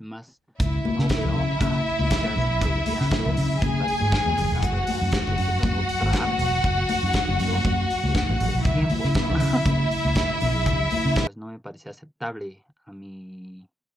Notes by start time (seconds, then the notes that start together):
0.60 C#2 E4 E5, kick, closed hi-hat
0.73 muted conga
0.85 high conga
0.99 C#3, snare
1.09 kick, snare, closed hi-hat, high conga
1.23 C#2, muted conga, low conga
1.35 C#3
1.61 C#3, kick, closed hi-hat, high conga
1.74 muted conga
1.99 C#2, high conga
2.10 kick, snare, closed hi-hat, muted conga
2.24 high conga
2.36 B1, low conga
2.61 C#2, kick, closed hi-hat, muted conga
2.75 muted conga
2.86 open hi-hat, high conga
3.01 C#3, snare
3.11 kick, snare, closed hi-hat, high conga
3.25 C#2, muted conga, low conga
3.37 C#3, open hi-hat
3.62 C#3 G#4 G#5, kick, closed hi-hat, high conga
3.88 open hi-hat
4.00 G#2, high conga
4.12 kick, snare, closed hi-hat, muted conga
4.26 E2, high conga
4.38 F#1, open hi-hat, low conga
4.52 E1
4.62 F#1 F#4 F#5, kick, closed hi-hat, muted conga
4.77 muted conga
4.87 open hi-hat, high conga
5.02 F#2
5.12 kick, snare, closed hi-hat, high conga
5.27 F#1, low conga
5.38 F#2, open hi-hat
5.63 F#2, kick, closed hi-hat, muted conga, high conga
5.89 open hi-hat
6.02 G#1, high conga
6.13 kick, snare, closed hi-hat
6.27 muted conga, high conga
6.38 E1, open hi-hat, low conga
6.64 F#1, kick, closed hi-hat, muted conga
6.77 muted conga
6.89 open hi-hat, high conga
7.03 F#2
7.13 kick, snare, closed hi-hat, muted conga, high conga
7.28 F#1, muted conga, low conga
7.39 F#2, open hi-hat, high conga
7.53 low conga
7.65 F#2, kick, closed hi-hat, muted conga, high conga
7.90 open hi-hat
8.03 C#2, high conga
8.15 kick, snare, closed hi-hat
8.29 A1, muted conga, high conga
8.40 A1, open hi-hat, low conga
8.55 B1
8.65 C#2 E4 E5, kick, closed hi-hat
8.90 open hi-hat, high conga
9.04 C#3, snare
9.15 kick, snare, closed hi-hat, muted conga, high conga
9.29 C#2, low conga
9.40 C#3, open hi-hat
9.66 C#3, kick, closed hi-hat, high conga
9.80 muted conga
9.91 open hi-hat
10.05 C#2, high conga
10.15 kick, snare, closed hi-hat, muted conga
10.29 high conga
10.41 B1, open hi-hat, low conga
10.66 C#2, kick, closed hi-hat
10.80 muted conga
10.91 open hi-hat, high conga
11.05 C#3
11.16 kick, snare, closed hi-hat, muted conga, high conga